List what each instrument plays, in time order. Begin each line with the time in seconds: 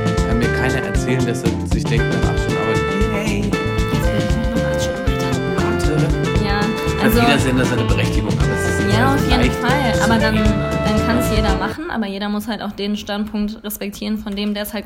Already playing: fingered electric bass A2, tenor saxophone F3, alto saxophone A4
0.06 clean electric guitar E3, snare, high conga
0.16 fingered electric bass D2, tine electric piano D3 G3 C4 F4, clean electric guitar F3 C4 E4 A4, kick, closed hi-hat, high conga, low conga, shekere
0.31 kick, closed hi-hat
0.42 fingered electric bass D2, clean electric guitar D3, tenor saxophone D3, alto saxophone G4, snare, closed hi-hat, high conga, shekere
0.56 tine electric piano D3 G3 C4 F4, clean electric guitar C4 E4 A4
0.69 clean electric guitar E3, closed hi-hat, shekere
0.83 clean electric guitar G3, muted fingered electric bass stroke, closed hi-hat
0.94 fingered electric bass C3, tenor saxophone C3, alto saxophone F4, kick, snare, closed hi-hat, high conga, shekere
1.06 tine electric piano D3 G3 C4 F4, clean electric guitar F3 C4 E4 A4
1.19 clean electric guitar F3, closed hi-hat, high conga, shekere
1.44 fingered electric bass F2, tine electric piano D3 G3 C4 D4, clean electric guitar D3 F3 C4 E4 A4, snare, closed hi-hat, high conga, shekere
1.60 closed hi-hat
1.71 fingered electric bass D3, clean electric guitar F3, kick, closed hi-hat, high conga, shekere
1.84 tine electric piano D3 G3 C4 F4, clean electric guitar D3 C4 E4 A4, snare, low conga
1.97 tenor saxophone D3, alto saxophone G4, kick, closed hi-hat, shekere
2.11 fingered electric bass C3, clean electric guitar E3, snare, high conga
2.22 fingered electric bass A1, clean electric guitar E3 G3 D4 E4 A4, kick, closed hi-hat, high conga, low conga, shekere
2.37 fingered electric bass A1, kick, closed hi-hat
2.48 clean electric guitar D3, tine electric piano D3 G3 C4 E4, tenor saxophone E3, alto saxophone A4, snare, closed hi-hat, high conga, shekere
2.62 clean electric guitar D4 E4 A4, muted fingered electric bass stroke, closed hi-hat
2.74 fingered electric bass D2, clean electric guitar E3, snare, closed hi-hat, shekere
2.88 tine electric piano D3 G3 C4 D4, clean electric guitar G3, muted fingered electric bass stroke, snare
3.01 fingered electric bass A1, kick, snare, closed hi-hat, shekere
3.14 clean electric guitar E3 D4 A4
3.25 fingered electric bass A1, tine electric piano D3 G3 C4 E4, clean electric guitar E3, snare, closed hi-hat, shekere
3.41 snare, high conga
3.52 clean electric guitar D3 G3 D4 E4 A4, tenor saxophone E3, alto saxophone A4, snare, closed hi-hat, high conga, shekere
3.65 fingered electric bass A2, closed hi-hat
3.77 clean electric guitar E3, kick, snare, closed hi-hat, high conga, shekere
3.92 fingered electric bass A1, clean electric guitar D3 D4 E4 A4, snare, low conga
4.03 fingered electric bass A2, tenor saxophone F3, alto saxophone C5, kick, closed hi-hat, shekere
4.18 clean electric guitar E3, snare, high conga
4.29 fingered electric bass D2, tine electric piano D3 G3 C4 F4, clean electric guitar F3 C4 E4 A4, kick, snare, closed hi-hat, high conga, low conga, shekere
4.44 kick, closed hi-hat
4.55 fingered electric bass D2, clean electric guitar D3, tenor saxophone F3, alto saxophone C5, snare, closed hi-hat, high conga, shekere
4.70 tine electric piano D3 G3 C4 F4, clean electric guitar C4 E4 A4
4.81 closed hi-hat, high conga, shekere
4.95 clean electric guitar G3, muted fingered electric bass stroke, closed hi-hat
5.07 fingered electric bass C3, tenor saxophone F3, alto saxophone A4, kick, closed hi-hat, high conga, shekere
5.20 tine electric piano D3 G3 C4 F4, clean electric guitar F3 C4 E4 A4, snare
5.32 clean electric guitar F3, alto saxophone G4, closed hi-hat, high conga, shekere
5.37 tenor saxophone D3
5.47 high conga
5.57 fingered electric bass F2, tenor saxophone C3, tine electric piano D3 G3 C4 F4, clean electric guitar D3 F3 C4 E4 A4, alto saxophone F4, snare, closed hi-hat, high conga, shekere
5.72 closed hi-hat
5.84 fingered electric bass D3, clean electric guitar F3, kick, closed hi-hat, high conga, shekere
5.97 clean electric guitar D3 C4 E4 A4, tine electric piano D3 G3 C4 F4, snare, low conga
6.10 tenor saxophone D3, alto saxophone G4, kick, closed hi-hat, shekere
6.23 fingered electric bass C3, tenor saxophone E3, alto saxophone A4, snare, high conga
6.35 fingered electric bass A1, clean electric guitar E3 G3 D4 E4 A4, kick, closed hi-hat, high conga, low conga, shekere
6.49 fingered electric bass A1, kick, closed hi-hat
6.59 tine electric piano D3 G3 C4 E4, clean electric guitar D3, snare, closed hi-hat, high conga, shekere
6.75 clean electric guitar D4 E4 A4, muted fingered electric bass stroke, closed hi-hat
6.86 fingered electric bass D2, clean electric guitar E3, baritone saxophone G3, closed hi-hat, high conga, shekere
7.00 tine electric piano D3 G3 C4 E4, clean electric guitar G3, muted fingered electric bass stroke
7.11 fingered electric bass A1, baritone saxophone E3, kick, open hi-hat, high conga, shekere
7.25 clean electric guitar E3 D4 E4 A4
7.37 fingered electric bass A1, tine electric piano D3 G3 C4 E4, clean electric guitar E3, snare, closed hi-hat, shekere
7.53 high conga
7.63 clean electric guitar D3 G3 D4 E4 A4, baritone saxophone G3, snare, closed hi-hat, high conga, shekere
7.78 fingered electric bass A2, baritone saxophone A3, closed hi-hat
7.89 clean electric guitar E3, kick, closed hi-hat, high conga, shekere
8.03 fingered electric bass A1, clean electric guitar D4 E4 A4, snare, high conga
8.15 fingered electric bass A2, kick, closed hi-hat, shekere
8.28 clean electric guitar E3, snare, low conga
8.40 fingered electric bass D2, tine electric piano D3 G3 C4 E4, tenor saxophone D3, clean electric guitar E3 F3 C4 E4 A4, alto saxophone G4, kick, crash, high conga, low conga, shekere
8.53 fingered electric bass F2
8.65 clean electric guitar F3 C4 E4 A4, snare, closed hi-hat, high conga, shekere
8.79 snare
8.90 fingered electric bass A1, tine electric piano D3 G3 C4 E4, clean electric guitar E3, closed hi-hat, shekere
8.94 high conga
9.05 clean electric guitar F3 C4 A4
9.17 fingered electric bass D2, alto saxophone A4, snare, open hi-hat, high conga, shekere
9.21 tenor saxophone F3
9.31 clean electric guitar D3, kick, closed hi-hat
9.42 fingered electric bass D2, tine electric piano D3 G3 C4 E4, clean electric guitar F3 C4 E4 A4, kick, closed hi-hat, shekere
9.68 fingered electric bass D2, clean electric guitar D3 F3 C4 E4 A4, tenor saxophone F3, alto saxophone C5, snare, closed hi-hat, high conga, shekere
9.83 snare
9.93 tine electric piano D3 G3 C4 E4, clean electric guitar E3, closed hi-hat, high conga, shekere
10.07 clean electric guitar F3 C4 E4 A4, low conga
10.20 fingered electric bass A#1, tenor saxophone A3, alto saxophone D5, closed hi-hat, shekere
10.34 clean electric guitar E3, tenor saxophone A3, alto saxophone E5, high conga
10.45 fingered electric bass A1, clean electric guitar D3 G3 D4 E4 A4, tine electric piano D3 G3 C4 E4, kick, closed hi-hat, high conga, low conga, shekere
10.58 fingered electric bass D2
10.71 clean electric guitar E3 G3 D4 E4 A4, closed hi-hat, high conga, shekere
10.86 snare, low conga
10.97 fingered electric bass E2, clean electric guitar D3, tine electric piano D3 G3 C4 D4, baritone saxophone G3, closed hi-hat, high conga, shekere
11.10 clean electric guitar E3 D4 E4 A4
11.23 fingered electric bass A1, snare, open hi-hat, high conga, shekere
11.36 clean electric guitar D3, kick
11.48 fingered electric bass A1, tine electric piano D3 G3 C4 E4, clean electric guitar E3 G3 D4 E4 A4, baritone saxophone A3, kick, closed hi-hat, shekere
11.62 baritone saxophone A3, muted fingered electric bass stroke